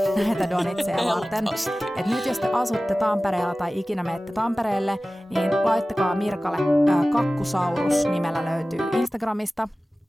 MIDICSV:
0, 0, Header, 1, 2, 480
1, 0, Start_track
1, 0, Key_signature, 1, "minor"
1, 0, Tempo, 597015
1, 1219, Time_signature, 3, 2, 24, 8
1, 2197, Tempo, 659341
1, 3637, Tempo, 634249
1, 4597, Tempo, 591133
1, 7095, End_track
2, 0, Start_track
2, 0, Title_t, "Lute"
2, 0, Program_c, 0, 24
2, 0, Note_on_c, 0, 67, 69
2, 0, Note_on_c, 0, 76, 91
2, 43, Note_on_c, 0, 54, 79
2, 266, Note_off_c, 0, 54, 0
2, 278, Note_on_c, 0, 52, 84
2, 503, Note_off_c, 0, 52, 0
2, 516, Note_on_c, 0, 55, 84
2, 597, Note_off_c, 0, 76, 0
2, 603, Note_off_c, 0, 67, 0
2, 738, Note_off_c, 0, 55, 0
2, 751, Note_on_c, 0, 54, 77
2, 972, Note_off_c, 0, 54, 0
2, 984, Note_on_c, 0, 52, 75
2, 1208, Note_off_c, 0, 52, 0
2, 1216, Note_on_c, 0, 64, 95
2, 1224, Note_on_c, 0, 57, 65
2, 1333, Note_off_c, 0, 57, 0
2, 1334, Note_on_c, 0, 67, 96
2, 1338, Note_off_c, 0, 64, 0
2, 1342, Note_on_c, 0, 59, 70
2, 1452, Note_off_c, 0, 67, 0
2, 1454, Note_off_c, 0, 59, 0
2, 1455, Note_on_c, 0, 69, 98
2, 1463, Note_on_c, 0, 60, 79
2, 1576, Note_off_c, 0, 60, 0
2, 1581, Note_off_c, 0, 69, 0
2, 1587, Note_on_c, 0, 66, 81
2, 1593, Note_on_c, 0, 57, 53
2, 1702, Note_off_c, 0, 57, 0
2, 1702, Note_on_c, 0, 67, 98
2, 1707, Note_off_c, 0, 66, 0
2, 1708, Note_on_c, 0, 59, 75
2, 1821, Note_off_c, 0, 59, 0
2, 1826, Note_off_c, 0, 67, 0
2, 1834, Note_on_c, 0, 64, 80
2, 1843, Note_on_c, 0, 55, 59
2, 1944, Note_off_c, 0, 64, 0
2, 1947, Note_on_c, 0, 66, 86
2, 1950, Note_off_c, 0, 55, 0
2, 1959, Note_on_c, 0, 57, 63
2, 2185, Note_off_c, 0, 57, 0
2, 2186, Note_off_c, 0, 66, 0
2, 2198, Note_on_c, 0, 58, 69
2, 2198, Note_on_c, 0, 64, 82
2, 2205, Note_on_c, 0, 55, 61
2, 2535, Note_off_c, 0, 58, 0
2, 2641, Note_off_c, 0, 55, 0
2, 2646, Note_off_c, 0, 64, 0
2, 2665, Note_on_c, 0, 66, 65
2, 2673, Note_on_c, 0, 59, 58
2, 3158, Note_on_c, 0, 54, 76
2, 3388, Note_off_c, 0, 54, 0
2, 3402, Note_on_c, 0, 57, 62
2, 3607, Note_off_c, 0, 66, 0
2, 3611, Note_off_c, 0, 59, 0
2, 3627, Note_off_c, 0, 57, 0
2, 3639, Note_on_c, 0, 59, 63
2, 3873, Note_off_c, 0, 59, 0
2, 3884, Note_on_c, 0, 54, 66
2, 4115, Note_off_c, 0, 54, 0
2, 4123, Note_on_c, 0, 64, 91
2, 4126, Note_on_c, 0, 55, 73
2, 4131, Note_on_c, 0, 59, 70
2, 4239, Note_off_c, 0, 59, 0
2, 4243, Note_off_c, 0, 64, 0
2, 4247, Note_on_c, 0, 67, 96
2, 4259, Note_on_c, 0, 64, 67
2, 4358, Note_off_c, 0, 67, 0
2, 4361, Note_on_c, 0, 69, 90
2, 4362, Note_off_c, 0, 64, 0
2, 4370, Note_on_c, 0, 66, 70
2, 4465, Note_off_c, 0, 55, 0
2, 4584, Note_off_c, 0, 66, 0
2, 4586, Note_off_c, 0, 69, 0
2, 4591, Note_on_c, 0, 67, 85
2, 4597, Note_on_c, 0, 54, 83
2, 4604, Note_on_c, 0, 64, 59
2, 4831, Note_off_c, 0, 54, 0
2, 4840, Note_on_c, 0, 52, 70
2, 5057, Note_off_c, 0, 64, 0
2, 5063, Note_off_c, 0, 67, 0
2, 5072, Note_off_c, 0, 52, 0
2, 5081, Note_on_c, 0, 66, 78
2, 5087, Note_on_c, 0, 50, 72
2, 5091, Note_on_c, 0, 62, 65
2, 5312, Note_off_c, 0, 62, 0
2, 5314, Note_off_c, 0, 66, 0
2, 5318, Note_on_c, 0, 67, 92
2, 5326, Note_on_c, 0, 64, 64
2, 5432, Note_off_c, 0, 50, 0
2, 5437, Note_off_c, 0, 64, 0
2, 5442, Note_off_c, 0, 67, 0
2, 5443, Note_on_c, 0, 66, 81
2, 5453, Note_on_c, 0, 62, 55
2, 5560, Note_off_c, 0, 66, 0
2, 5561, Note_off_c, 0, 62, 0
2, 5563, Note_on_c, 0, 64, 83
2, 5566, Note_on_c, 0, 48, 81
2, 5572, Note_on_c, 0, 60, 61
2, 5904, Note_off_c, 0, 60, 0
2, 5910, Note_off_c, 0, 64, 0
2, 5922, Note_on_c, 0, 60, 69
2, 5935, Note_on_c, 0, 57, 55
2, 6042, Note_off_c, 0, 57, 0
2, 6044, Note_off_c, 0, 60, 0
2, 6044, Note_on_c, 0, 62, 101
2, 6055, Note_on_c, 0, 59, 70
2, 6151, Note_off_c, 0, 59, 0
2, 6161, Note_on_c, 0, 59, 80
2, 6165, Note_off_c, 0, 62, 0
2, 6173, Note_on_c, 0, 55, 59
2, 6257, Note_off_c, 0, 48, 0
2, 6272, Note_off_c, 0, 59, 0
2, 6276, Note_on_c, 0, 60, 77
2, 6280, Note_off_c, 0, 55, 0
2, 6283, Note_on_c, 0, 57, 68
2, 6507, Note_off_c, 0, 57, 0
2, 6511, Note_off_c, 0, 60, 0
2, 6521, Note_on_c, 0, 52, 80
2, 6523, Note_on_c, 0, 64, 90
2, 6534, Note_on_c, 0, 60, 67
2, 6861, Note_off_c, 0, 60, 0
2, 6864, Note_off_c, 0, 52, 0
2, 6865, Note_off_c, 0, 64, 0
2, 6876, Note_on_c, 0, 67, 86
2, 6885, Note_on_c, 0, 64, 62
2, 6984, Note_off_c, 0, 64, 0
2, 6988, Note_on_c, 0, 66, 94
2, 6993, Note_on_c, 0, 57, 78
2, 6996, Note_off_c, 0, 67, 0
2, 6997, Note_on_c, 0, 60, 80
2, 7095, Note_off_c, 0, 57, 0
2, 7095, Note_off_c, 0, 60, 0
2, 7095, Note_off_c, 0, 66, 0
2, 7095, End_track
0, 0, End_of_file